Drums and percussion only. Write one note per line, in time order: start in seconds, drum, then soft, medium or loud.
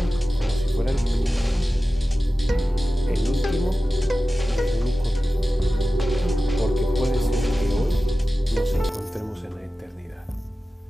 0.11 tambourine medium
0.21 closed hi-hat soft
0.30 tambourine medium
0.40 snare soft
0.49 tambourine medium
0.68 tambourine medium
0.88 tambourine medium
0.97 closed hi-hat soft
1.06 tambourine medium
1.26 open hi-hat medium
1.36 snare medium
1.44 snare medium
1.44 tambourine medium
1.62 tambourine medium
1.82 tambourine medium
2.01 tambourine medium
2.11 closed hi-hat soft
2.20 tambourine medium
2.39 tambourine medium
2.59 tambourine medium
2.77 tambourine medium
2.97 tambourine medium
3.15 tambourine medium
3.25 closed hi-hat soft
3.34 tambourine medium
3.45 snare soft
3.52 tambourine medium
3.72 tambourine medium
3.91 tambourine medium
4.01 closed hi-hat soft
4.11 tambourine medium
4.28 open hi-hat medium
4.39 snare medium
4.48 snare soft
4.48 tambourine medium
4.67 tambourine medium
4.86 tambourine medium
5.04 tambourine medium
5.15 closed hi-hat soft
5.23 tambourine medium
5.43 tambourine medium
5.62 tambourine medium
5.81 tambourine medium
6.00 snare loud
6.00 tambourine medium
6.09 snare medium
6.09 tambourine medium
6.14 snare medium
6.14 tambourine medium
6.18 tambourine medium
6.29 closed hi-hat soft
6.38 tambourine medium
6.48 snare soft
6.57 tambourine medium
6.76 tambourine medium
6.95 tambourine medium
7.04 closed hi-hat soft
7.14 tambourine medium
7.32 open hi-hat medium
7.43 snare medium
7.51 snare medium
7.51 tambourine medium
7.70 tambourine medium
7.90 tambourine medium
8.09 tambourine medium
8.19 closed hi-hat soft
8.27 tambourine medium
8.46 tambourine medium
8.66 tambourine medium
8.84 tambourine medium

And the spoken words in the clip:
como si fuera el primero, el último y el único día. Porque puede ser que hoy nos encontremos en la eternidad